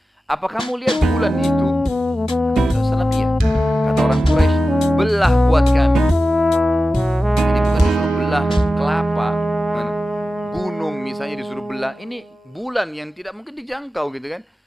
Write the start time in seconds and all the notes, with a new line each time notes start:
0.59 snare
0.87 D#4, snare
1.01 E2 E3 G#3 B3 D#4, kick, open hi-hat
1.32 C#4
1.43 closed hi-hat
1.85 E2 B3, kick, open hi-hat
2.16 A3
2.28 B3, cross-stick, closed hi-hat
2.56 B1 G3 C4 E4, open hi-hat
2.68 A1 B3, kick, open hi-hat
2.72 C4
3.12 closed hi-hat
3.40 D#2 A3, kick, ride
3.55 D2
3.97 D3 F#3 C4 E4, cross-stick, closed hi-hat
4.11 snare
4.23 D2, snare
4.28 D#4
4.39 E2 E3 G#3 B3 D#4, kick, open hi-hat
4.69 C#4
4.81 closed hi-hat
5.09 open hi-hat
5.24 B1 B3, kick, open hi-hat
5.54 C#4
5.66 cross-stick, closed hi-hat
5.95 E3 G#3 B3 D#4, open hi-hat
6.09 E2 E4, kick, open hi-hat
6.52 E3, closed hi-hat
6.94 B1 F#3, kick, open hi-hat
7.22 G#3
7.37 E3 G#3 B3 D#4, cross-stick, closed hi-hat
7.65 open hi-hat
7.76 E2 E3 G#3, kick, crash
7.81 G#3 B3
7.88 D#4
8.50 snare
8.57 kick